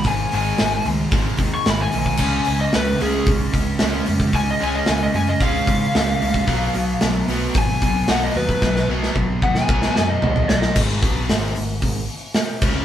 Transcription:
<<
  \new Staff \with { instrumentName = "Lead electric guitar" } { \time 4/4 \key gis \dorian \tempo 4 = 112 gis''8 gis''4 r4 r16 cis'''16 b''16 gis''8.~ | gis''8. dis''16 b'8 gis'8 r2 | gis''16 dis''16 gis''16 dis''16 gis''16 dis''16 gis''16 dis''16 eis''2~ | eis''4 r4 gis''4 fis''16 dis''16 b'8~ |
b'8 r4 fis''16 gis''4 dis''8. dis''8 | r1 | }
  \new Staff \with { instrumentName = "Overdriven electric guitar" } { \clef bass \time 4/4 \key gis \dorian <gis, dis gis>8 <gis, dis gis>8 <gis, dis gis>8 <gis, dis gis>8 <gis, dis gis>8 <gis, dis gis>8 <gis, dis gis>8 <gis, dis gis>8 | <cis gis cis'>8 <cis gis cis'>8 <cis gis cis'>8 <cis gis cis'>8 <cis gis cis'>8 <cis gis cis'>8 <cis gis cis'>8 <cis gis cis'>8 | <cis gis cis'>8 <cis gis cis'>8 <cis gis cis'>8 <cis gis cis'>8 <cis gis cis'>8 <cis gis cis'>8 <cis gis cis'>8 <cis gis cis'>8 | <b, fis b>8 <b, fis b>8 <b, fis b>8 <b, fis b>8 <b, fis b>8 <b, fis b>8 <b, fis b>8 <b, fis b>8 |
<b, fis b>8 <b, fis b>8 <b, fis b>8 <b, fis b>8 <b, fis b>8 <b, fis b>8 <b, fis b>8 <b, fis b>8 | <gis, dis gis>8 <b, fis b>8 <gis, dis gis>8 <gis, dis>8 <gis, dis>8 r4 <cis gis cis'>8 | }
  \new Staff \with { instrumentName = "Overdriven electric guitar" } { \clef bass \time 4/4 \key gis \dorian <gis, dis>8 <gis, dis gis>8 <gis, dis>8 <gis, dis>8 <gis, dis gis>8 <gis, dis>8 <gis, dis>8 <gis, dis>8 | <cis gis cis'>8 <cis gis>8 <cis gis>8 <cis gis cis'>8 <cis gis>8 <cis gis>8 <cis gis cis'>8 <cis gis>8 | <cis gis>8 <cis gis cis'>8 <cis gis>8 <cis gis>8 <cis gis cis'>8 <cis gis>8 <cis gis>8 <cis gis>8 | <b, fis b>8 <b, fis>8 <b, fis>8 <b, fis b>8 <b, fis>8 <b, fis>8 <b, fis b>8 <b, fis>8 |
<b, fis>8 <b, fis b>8 <b, fis>8 <b, fis>8 <b, fis b>8 <b, fis>8 <b, fis>8 <b, fis>8 | <gis, dis gis>8 <b, fis b>8 <gis, dis gis>8 <gis, dis>8 <gis, dis>8 r4 <cis gis cis'>8 | }
  \new Staff \with { instrumentName = "Overdriven electric guitar" } { \clef bass \time 4/4 \key gis \dorian <gis, dis>8 <gis, dis gis>8 <gis, dis>8 <gis, dis>8 <gis, dis gis>8 <gis, dis>8 <gis, dis>8 <gis, dis>8 | <cis gis cis'>8 <cis gis>8 <cis gis>8 <cis gis cis'>8 <cis gis>8 <cis gis>8 <cis gis cis'>8 <cis gis>8 | <cis gis>8 <cis gis cis'>8 <cis gis>8 <cis gis>8 <cis gis cis'>8 <cis gis>8 <cis gis>8 <cis gis>8 | <b, fis b>8 <b, fis>8 <b, fis>8 <b, fis b>8 <b, fis>8 <b, fis>8 <b, fis b>8 <b, fis>8 |
<b, fis>8 <b, fis b>8 <b, fis>8 <b, fis>8 <b, fis b>8 <b, fis>8 <b, fis>8 <b, fis>8 | r1 | }
  \new Staff \with { instrumentName = "Picked electric bass" } { \clef bass \time 4/4 \key gis \dorian gis,,8 gis,,8 gis,,8 cis,8 gis,,8 dis,8 gis,,8 b,,8 | cis,8 cis,8 cis,8 cis,8 b,,8 cis,8 cis,8 eis,8 | cis,8 cis,8 cis,8 fis,8 cis,8 gis,8 cis,8 cis,8 | b,,8 b,,8 b,,8 b,,8 gis,,8 b,,8 b,,8 dis,8 |
b,,8 b,,8 b,,8 dis,8 b,,8 fis,8 b,,8 b,,8 | gis,,8 b,,8 gis,,8 gis,,8 gis,,8 r4 cis,8 | }
  \new DrumStaff \with { instrumentName = "Drums" } \drummode { \time 4/4 <hho bd>8 hho8 <hho sn>8 hho8 <hho bd>8 <hho bd>8 <hho sn>8 hho16 bd16 | <cymc bd>8 hho8 <hho sn>8 hho8 <hho bd>8 <hho bd>8 <hho sn>8 hho16 bd16 | <hho bd>8 hho8 <hho sn>8 hho8 <hho bd>8 <hho bd>8 <hho sn>8 hho16 bd16 | <hho bd>8 hho8 <hho sn>8 hho8 <hho bd>8 <hho bd>8 <hho sn>8 hho16 bd16 |
<bd sn>16 sn8 sn16 bd8 bd16 sn16 bd16 sn16 sn8 tomfh16 tomfh16 sn16 sn16 | <cymc bd>8 <hho bd>8 <hho sn>8 hho8 <hho bd>8 hho8 <hho sn>8 <cymc bd>8 | }
>>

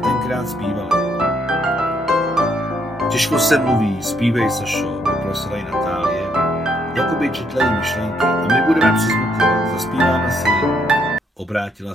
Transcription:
<<
  \new Staff \with { instrumentName = "Grand piano" } { \time 2/4 \key c \major \tempo 4 = 99 <b' b''>4. <d'' d'''>8 | <e'' e'''>8 <g'' g'''>16 <f'' f'''>16 <e'' e'''>8 <c'' c'''>8 | <d'' d'''>4 <c'' c'''>8 <e' e''>16 <f' f''>16 | <g' g''>4 <c'' g'' c'''>4 |
<d'' d'''>4 <c'' g'' c'''>8 <d'' d'''>8 | <e'' c''' e'''>8 <g'' g'''>8 <g'' e''' g'''>4 | <a'' f''' a'''>4 <f'' c''' f'''>8 <g'' g'''>8 | <a'' f''' a'''>8 <c''' c''''>8 <g'' c''' g'''>4 |
<a'' f''' a'''>8. <b'' b'''>8. <a'' a'''>8 | }
  \new Staff \with { instrumentName = "Grand piano" } { \clef bass \time 2/4 \key c \major d,8 f8 d'8 f8 | c,8 e8 e'8 e8 | a,,8 <c' f'>8 a,,8 <a d'>8 | g,,8 <c' d'>8 g,,8 <b d'>8 |
<c,, c,>4 <g c' e'>4 | <e,, e,>4 <g c' e'>4 | <f,, f,>4 <f c' a'>4 | <a,, a,>4 <f c' a'>4 |
<f,, f,>4 <d d' a'>4 | }
>>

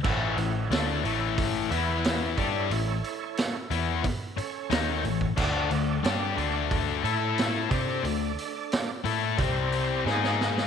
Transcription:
<<
  \new Staff \with { instrumentName = "Tonewheel organ" } { \time 4/4 \key a \mixolydian \tempo 4 = 90 << { r1 | r1 | r1 | r2. gis''8 dis''8 | } \\ { <e' a' cis''>2 r8 <e' b' e''>4 <e' a' cis''>8~ | <e' a' cis''>4. r4 <cis' a' cis''>4. | <d' a' d''>2 r8 <e' a' e''>4 <d' a' d''>8~ | <d' a' d''>4. r8 <c' g' c''>8 <c' g' c''>8 <dis' gis' dis''>4 | } >> }
  \new Staff \with { instrumentName = "Distorted electric guitar" } { \time 4/4 \key a \mixolydian <a, e a>8 <a, e>8 <d a d'>8 <a, e a>4 <e b e'>4 <g d' g'>8 | <a, e>8 r4 <e b e'>8 r4 <dis bes dis'>8 <a, e>8 | <d a d'>8 <d a>8 <g d' g'>8 <d a d'>4 <a e' a'>4 <c' g' c''>8 | <d a>8 r4 <a e' a'>8 <c g c'>4 <gis dis' gis'>4 | }
  \new Staff \with { instrumentName = "Picked electric bass" } { \clef bass \time 4/4 \key a \mixolydian a,,8 a,,8 d,8 a,,4 e,4 g,8 | a,,8 r4 e,8 r4 dis,8 a,,8 | d,8 d,8 g,8 d,4 a,4 c8 | d,8 r4 a,8 c,4 gis,4 | }
  \new DrumStaff \with { instrumentName = "Drums" } \drummode { \time 4/4 <cymc bd>8 hho8 <hho sn>8 hho8 <hho bd>8 hho8 <hho sn>8 <hho bd>8 | hho8 hho8 <hho sn>8 hho8 <hho bd>8 hho8 <hho sn>8 hho16 bd16 | <cymc bd>8 hho8 <hho sn>8 hho8 <hho bd>8 hho8 <hho sn>8 <hho bd>8 | hho8 hho8 <hho sn>8 hho8 <hho bd>8 hho8 sn16 sn16 sn16 sn16 | }
>>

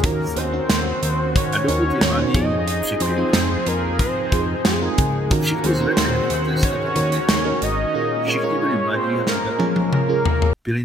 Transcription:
<<
  \new Staff \with { instrumentName = "Analog synth lead" } { \time 4/4 \key ees \dorian \tempo 4 = 91 bes'8 c''4. des''4. ees''8~ | ees''8 c''4 bes'8 c''4 aes'4 | bes'8 c''4. des''4. ees''8~ | ees''8 des''4 c''8 bes'4 bes'4 | }
  \new Staff \with { instrumentName = "FM electric piano" } { \time 4/4 \key ees \dorian <des' ees' ges' bes'>8 <des' ees' ges' c''>16 <des' ees' ges' c''>4~ <des' ees' ges' c''>16 r8 <des' ees' ges' bes'>8 r16 <des' ees' ges' c''>16 <c' ees' f' aes'>8~ | <c' ees' f' aes'>16 r16 <c' ees' f' aes'>16 <c' ees' f' aes'>4~ <c' ees' f' aes'>16 r8 <c' ees' f' aes'>8 r16 <c' ees' f' bes'>8 r16 | <des' ees' ges' bes'>8 <des' ees' ges' aes'>16 <des' ees' ges' bes'>4~ <des' ees' ges' bes'>16 r8 <des' ees' ges' bes'>8 r16 <des' ees' ges' bes'>8 r16 | <des' f' aes' bes'>8 <des' f' aes' bes'>16 <des' f' aes' bes'>4~ <des' f' aes' bes'>16 r8 <des' f' aes' des''>8 r16 <des' f' aes' bes'>8 r16 | }
  \new Staff \with { instrumentName = "FM electric piano" } { \clef bass \time 4/4 \key ees \dorian ees4. r2 r8 | r1 | ees4. r2 r8 | bes,4. r2 r8 | }
  \new Staff \with { instrumentName = "Analog synth pad" } { \time 4/4 \key ees \dorian <ees des' ges'>2.~ <ees des' ges'>8 <f ees' aes'>8~ | <f ees' aes'>1 | <ees des' ges'>1 | <aes bes>1 | }
  \new Staff \with { instrumentName = "Analog synth bass" } { \clef bass \time 4/4 \key ees \dorian ees,8 ees,8 ees,8 ees,8. r16 ees,8 ees,8 f,8~ | f,8 f,8 f,8 f,8. r16 f,8 f,8 des,8 | ees,8 ees,8 ees,8 ees,8. r16 ees,8 ees,8 aes,,8 | r1 | }
  \new DrumStaff \with { instrumentName = "Drums" } \drummode { \time 4/4 <hh bd>8 hh8 <hh sn>8 hh8 <hh bd>16 hh16 hh8 <hh sn>8 <hh bd>8 | hh8 hh8 <hh sn>8 hh8 <hh bd>8 <hh bd>8 <hh sn>8 <hh bd>8 | <hh bd>8 hh8 <hh sn>8 hh8 <hh bd>8 hh16 hh16 <hh sn>8 hh8 | r4 r4 sn8 tommh16 tommh16 toml8 tomfh16 tomfh16 | }
>>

